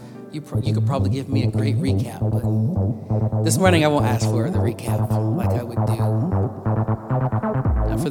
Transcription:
0.54 acid bass A2, closed hi-hat
0.65 acid bass A2, closed hi-hat
0.87 acid bass G3, closed hi-hat
0.98 acid bass G2, closed hi-hat
1.10 acid bass E3, closed hi-hat
1.32 acid bass A2, closed hi-hat
1.43 acid bass A2, closed hi-hat
1.54 acid bass A2, closed hi-hat
1.76 acid bass G3, closed hi-hat
1.87 acid bass G2, closed hi-hat
1.99 acid bass E3, closed hi-hat
2.21 acid bass A2, closed hi-hat
2.32 acid bass A2, closed hi-hat
2.43 acid bass A2, closed hi-hat
2.65 acid bass G3, closed hi-hat
2.76 acid bass G2, closed hi-hat
2.87 acid bass E3, closed hi-hat
3.10 acid bass A2, closed hi-hat
3.21 acid bass A2, closed hi-hat
3.32 acid bass A2, closed hi-hat
3.54 acid bass G3, closed hi-hat
3.65 acid bass G2, closed hi-hat
3.76 acid bass E3, closed hi-hat
3.99 acid bass A2, closed hi-hat
4.09 acid bass A2, closed hi-hat
4.21 acid bass A2, closed hi-hat
4.43 acid bass G3, closed hi-hat
4.54 acid bass G2, closed hi-hat
4.65 acid bass E3, closed hi-hat
4.87 acid bass A2, closed hi-hat
4.98 acid bass A2, closed hi-hat
5.10 acid bass A2, closed hi-hat
5.32 acid bass G3, closed hi-hat
5.43 acid bass G2, closed hi-hat
5.54 acid bass E3, closed hi-hat
5.76 acid bass A2, closed hi-hat
5.87 acid bass A2, closed hi-hat
5.99 acid bass A2, closed hi-hat
6.21 acid bass G3, closed hi-hat
6.32 acid bass G2, closed hi-hat
6.43 acid bass E3, closed hi-hat
6.65 acid bass A2, closed hi-hat
6.76 acid bass A2, closed hi-hat
6.88 acid bass A2, closed hi-hat
7.10 acid bass C3, closed hi-hat
7.21 acid bass C3, closed hi-hat
7.32 acid bass A2, closed hi-hat
7.43 acid bass A3
7.54 acid bass C3, closed hi-hat
7.65 acid bass A2, kick, closed hi-hat
7.76 acid bass A2, closed hi-hat
7.87 open hi-hat
7.98 acid bass G3, closed hi-hat

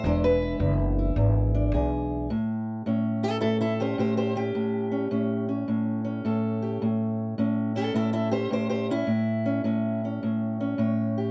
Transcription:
Already playing: steel-string acoustic guitar C5
0.04 upright bass E1, steel-string acoustic guitar E2 G#3 D4 E4
0.24 steel-string acoustic guitar B4
0.42 steel-string acoustic guitar E4
0.59 upright bass F#1, steel-string acoustic guitar E2
0.99 steel-string acoustic guitar E4
1.16 upright bass G#1, steel-string acoustic guitar E2
1.54 steel-string acoustic guitar D4
1.72 upright bass B1, steel-string acoustic guitar E2 G#4
2.30 steel-string acoustic guitar A2
2.86 steel-string acoustic guitar A2 C#4
3.23 steel-string acoustic guitar E4 A4
3.41 steel-string acoustic guitar A2 E4 A4
3.61 steel-string acoustic guitar E4 A4
3.80 steel-string acoustic guitar C#4 G4 C5
3.98 steel-string acoustic guitar A2 G4 C5
4.17 steel-string acoustic guitar G4 C5
4.35 steel-string acoustic guitar C#4 G4
4.55 steel-string acoustic guitar A2
4.92 steel-string acoustic guitar C#4
5.11 steel-string acoustic guitar A2 C#4
5.49 steel-string acoustic guitar C#4
5.68 steel-string acoustic guitar A2
6.05 steel-string acoustic guitar C#4
6.25 steel-string acoustic guitar A2 A4
6.62 steel-string acoustic guitar G4
6.82 steel-string acoustic guitar A2
7.38 steel-string acoustic guitar A2 C#4
7.75 steel-string acoustic guitar C#4 E4 A4
7.94 steel-string acoustic guitar A2 E4 A4
8.13 steel-string acoustic guitar E4 A4
8.31 steel-string acoustic guitar C#4 G4 C5
8.51 steel-string acoustic guitar A2 G4 C5
8.69 steel-string acoustic guitar G4 C5
8.90 steel-string acoustic guitar C#4 E4
9.07 steel-string acoustic guitar A2
9.46 steel-string acoustic guitar C#4
9.64 steel-string acoustic guitar A2 C#4
10.05 steel-string acoustic guitar C#4
10.23 steel-string acoustic guitar A2
10.61 steel-string acoustic guitar C#4
10.78 steel-string acoustic guitar A2 C#5
11.18 steel-string acoustic guitar G4

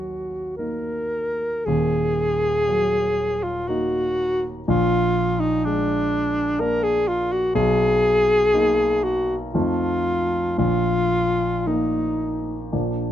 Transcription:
Already playing: grand piano D#2 F#3, alto saxophone F#4
0.57 grand piano A#3 D#4, alto saxophone A#4
1.66 grand piano D#1 D#2, alto saxophone G#4
2.69 grand piano F#3
3.43 alto saxophone F4
3.68 grand piano A#3 D#4, alto saxophone F#4
4.68 grand piano A#1, alto saxophone F4
5.40 alto saxophone D#4
5.65 grand piano G#3, alto saxophone D4
6.59 grand piano A#3 D4, alto saxophone A#4
6.83 alto saxophone G#4
7.08 alto saxophone F4
7.32 alto saxophone F#4
7.55 grand piano B1, alto saxophone G#4
8.54 grand piano A#3 D#4
9.04 alto saxophone F#4
9.54 grand piano F2 F3 A3 D#4, alto saxophone F4
10.58 grand piano A#1, alto saxophone F4
11.67 grand piano A#3 D#4, alto saxophone D#4
12.72 grand piano A#1 F3 A#3 D4

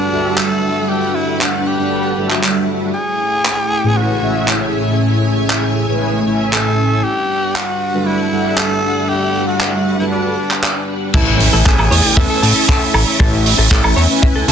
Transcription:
Already playing: string machine G3 D4 B4 F#5, tenor saxophone D4
0.11 analog polysynth G3 D4 F#4 A4 E5
0.38 tenor saxophone A4, clap
0.89 tenor saxophone G4
1.15 tenor saxophone E4
1.41 tenor saxophone F#4, clap
1.67 tenor saxophone G4
1.79 analog polysynth G3 D4 A4 B4 F#5
2.16 analog polysynth G3 D4 F#4 A4 E5
2.31 clap
2.44 clap
2.94 string machine A3 E4 C#5 G#5, tenor saxophone G#4
3.45 clap
3.84 analog polysynth A2 C#4 E4 G#4 B4
3.97 tenor saxophone F#4
4.21 analog polysynth A2 C#4 E4 G#4 E5
4.48 clap
5.50 clap
5.88 analog polysynth A2 C#4 E4 G#4 B4
6.26 analog polysynth A2 C#4 E4 E5 G#5
6.53 tenor saxophone A4, clap
7.04 string machine G3 D4 B4 F#5, tenor saxophone G4
7.55 tenor saxophone F#4, clap
7.93 analog polysynth G3 D4 F#4 A4 B4
8.07 tenor saxophone E4
8.31 analog polysynth G3 D4 A4 E5 F#5
8.57 tenor saxophone A4, clap
9.09 tenor saxophone G4
9.48 tenor saxophone F#4
9.61 clap
9.99 analog polysynth G3 D4 F#4 A4 B4, tenor saxophone E4
10.12 tenor saxophone D4
10.51 clap
10.64 clap
11.14 analog synth bass A1, string machine A3 E5 C#6, analog polysynth C#4 E4 B4 G#5, tenor saxophone E4, clean electric guitar A4, kick, crash, impact
11.40 open hi-hat
11.53 analog synth bass A1, clean electric guitar A4
11.66 analog synth bass A1, tenor saxophone G#4, clean electric guitar A4, kick, clap
11.79 analog synth bass A1, clean electric guitar A4, high woodblock
11.91 analog synth bass E2, clean electric guitar C#5, open hi-hat
12.04 analog polysynth C#4 E4 B4 G#5
12.17 analog synth bass E2, tenor saxophone A4, clean electric guitar E5, kick
12.30 clean electric guitar A4
12.42 analog synth bass A2, analog polysynth C#4 E4 E5, clean electric guitar A5, open hi-hat
12.56 clean electric guitar A4
12.68 tenor saxophone A4, clean electric guitar A5, kick, clap
12.94 analog synth bass A1, clean electric guitar A4, open hi-hat, high woodblock
13.20 analog synth bass A1, clean electric guitar A4, kick
13.46 open hi-hat
13.58 analog synth bass A1, clean electric guitar A4
13.71 analog synth bass A1, clean electric guitar A4, kick, clap
13.84 analog synth bass A1, clean electric guitar A4, high woodblock
13.96 analog synth bass E2, clean electric guitar C#5, open hi-hat
14.09 analog polysynth C#4 E4 B4 G#5
14.22 clean electric guitar E5, kick
14.35 analog synth bass C#2, clean electric guitar A4
14.47 analog synth bass C#2, analog polysynth C#4 E4, clean electric guitar A5, open hi-hat

